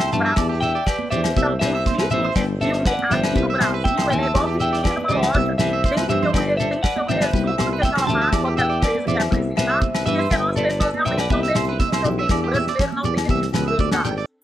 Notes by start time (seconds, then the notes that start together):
Already playing: E5 G5
0.00 C2 C5, snare, low agogo
0.12 G2 B3 E4 G4 E5 A5, low conga, shekere
0.26 E5
0.36 E2 B3 D4 G4 D5, kick, snare, low agogo, shekere
0.49 G4
0.61 D4 G4 E5 G5, shekere
0.75 D5, shekere
0.86 G4 B4 D5, kick, snare, low agogo, shekere
0.99 high conga
1.10 E2 G4 C5 D5 E5, low conga, shekere
1.15 D4
1.24 snare, low agogo, shekere
1.35 C2 G3 B3 E4 G4 E5, kick, high conga, shekere
1.59 C2 B3 E4 G4 B4 C5 E5, snare, low agogo, shekere
1.75 E5
1.86 C5, kick, snare, high conga, shekere
1.98 C2 B4, snare, low agogo
2.10 A1 B3 E4 G4 C5 E5, low conga, shekere
2.24 C5
2.35 G1 G3 B3 D4 A4 B4 D5 G5, kick, snare, low agogo, shekere
2.60 B3 D4 A4 E5, shekere
2.64 C5
2.73 snare, shekere
2.85 B4 D5 F#5, kick, snare, low agogo, shekere
2.99 high conga
3.09 G1 B3 D4 A4 E5 G5, snare, low conga, shekere
3.14 C5
3.23 B4, snare, low agogo
3.32 C2 G3 B3 E4 G4, kick, high conga
3.37 B4, shekere
3.50 E5
3.58 C2 B3 E4 G4 C5, snare, low agogo, shekere
3.74 B4
3.84 E5 G5, kick, high conga, shekere
3.98 C2 C5, snare, low agogo
4.09 D#2 B3 E4 G4 E5 A5, low conga, shekere
4.23 E5
4.34 E2 B3 D4 G4 D5, kick, snare, low agogo, shekere
4.47 G4
4.58 D4 G4 E5 G5, shekere
4.63 E5
4.73 D5, snare, shekere
4.84 G4 B4 D5, kick, snare, low conga, low agogo, shekere
4.98 high conga
5.08 C#2 D4 G4 C5 D5 E5, low conga, shekere
5.22 snare, low agogo, shekere
5.34 C2 G3 B3 E4 G4 E5, kick, high conga, shekere
5.58 C2 B3 E4 G4 B4 C5 E5, snare, low conga, low agogo, shekere
5.73 E5
5.84 C5, kick, high conga, shekere
5.96 C2 B4, snare, high conga, low agogo
6.08 G2 B3 E4 G4 C5 E5, low conga, shekere
6.22 C5, low conga
6.33 G1 G3 B3 D4 A4 B4 D5 G5, kick, snare, low agogo, shekere
6.57 B3 D4 A4 C5 E5, shekere
6.72 shekere
6.83 B4 D5 F#5, kick, snare, low agogo, shekere
6.96 high conga
7.08 G1 B3 D4 A4 C5 E5 G5, low conga, shekere
7.21 B4, snare, low agogo, shekere
7.33 C2 G3 B3 E4 G4 B4, kick, high conga, shekere
7.47 E5
7.58 C2 B3 E4 G4 C5, snare, low agogo, shekere
7.73 B4
7.82 E5 G5, kick, snare, high conga, shekere
7.95 C2 C5, snare, low agogo
8.07 D2 B3 E4 G4 E5 A5, low conga, shekere
8.22 E5
8.31 E2 B3 D4 G4 D5, kick, snare, low agogo, shekere
8.45 G4
8.55 D4 G4 E5, shekere
8.59 E5 G5
8.70 D5, shekere
8.82 G4 D5, kick, snare, low agogo, shekere
8.87 B4
8.95 high conga
9.05 E2 D4 G4 D5 E5, low conga, shekere
9.10 C5
9.20 snare, low agogo, shekere
9.30 C2 G3 B3 E4 G4, muted clean electric guitar stroke, kick, high conga, shekere
9.56 C2 B3 E4 B4 C5 E5, muted nylon-string guitar stroke, snare, low agogo, shekere
9.69 E5
9.82 kick, high conga, shekere
9.95 C2 B4, snare, low agogo
10.05 G2 B3 E4 G4 B4 E5, low conga, shekere
10.19 C5
10.31 G1 G3 B3 D4 A4 G5, kick, snare, low agogo, shekere
10.55 B3 D4 A4 B4 D5, shekere
10.69 snare, shekere
10.80 A4, kick, snare, low agogo, shekere
10.94 high conga
11.05 B1 B3 D4 A4 C5 E5 G5, low conga, shekere
11.17 B4 D5 F#5, snare, low agogo, shekere
11.29 C2 B3 G4 B4 E5 G5, muted nylon-string guitar stroke, kick, high conga, shekere
11.43 E5, snare
11.55 C2 B3 E4 G4 C5, snare, low agogo, shekere
11.69 B4
11.80 E5, kick, snare, high conga, shekere
11.92 C2 C5, snare, low agogo
12.05 B1 B3 E4 G4, low conga, shekere
12.19 E5
12.29 E2 B3 D4 G4 D5, kick, snare, low agogo, shekere
12.44 G4
12.53 D4 G4 E5, high conga, shekere
12.67 D5, snare
12.79 muted clean electric guitar stroke, kick, snare, low conga, low agogo, shekere
12.92 high conga
13.03 E2 G4 D5, low conga, shekere
13.17 snare, low agogo
13.27 C2 E3 B3 E4 G4 E5, kick, high conga, shekere
13.42 snare
13.53 C#2 B3 G4 B4, snare, low conga, low agogo, shekere
13.68 E5, shekere
13.78 D2 A3 D4 G4 D5, kick, high conga, shekere
13.91 D2 A4, snare, high conga, low agogo
14.04 G#1 D4 G4 G5, low conga, shekere
14.17 D5, shekere